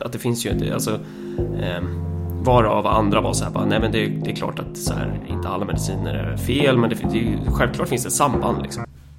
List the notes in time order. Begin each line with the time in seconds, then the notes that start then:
0.50 G#1 D#3 G#3 C4 F4, closed hi-hat
0.74 snare, closed hi-hat
0.95 closed hi-hat
1.18 closed hi-hat
1.38 G#1, snare, closed hi-hat
1.61 closed hi-hat
1.82 F2, closed hi-hat
2.05 closed hi-hat
2.25 closed hi-hat
2.48 G#1, closed hi-hat
2.69 closed hi-hat
2.91 G#1, closed hi-hat
3.12 D#3 G#3 C4 F4, snare, closed hi-hat
3.35 closed hi-hat
3.55 G#2 D#3 G#3 C4 F4, closed hi-hat
3.79 G#1, closed hi-hat
3.98 D#3 G#3 C4 F4, closed hi-hat
4.22 snare, closed hi-hat
4.43 closed hi-hat
4.65 muted slap bass stroke, closed hi-hat
4.86 G#1, snare, closed hi-hat
5.09 closed hi-hat
5.29 F2, closed hi-hat
5.53 closed hi-hat
5.73 G#1, closed hi-hat
5.96 closed hi-hat
6.17 closed hi-hat
6.39 F1, closed hi-hat
6.59 D#3 G#3 C4 F4, snare, closed hi-hat
6.83 closed hi-hat
7.03 C2 D#3 G#3 C4 F4, closed hi-hat
7.26 G#1, closed hi-hat
7.46 C#2 C#3 G#3 C4 F4, kick, closed hi-hat
7.69 snare, closed hi-hat
7.90 closed hi-hat
8.13 closed hi-hat
8.34 C#2, snare, closed hi-hat
8.57 closed hi-hat
8.77 A#2, closed hi-hat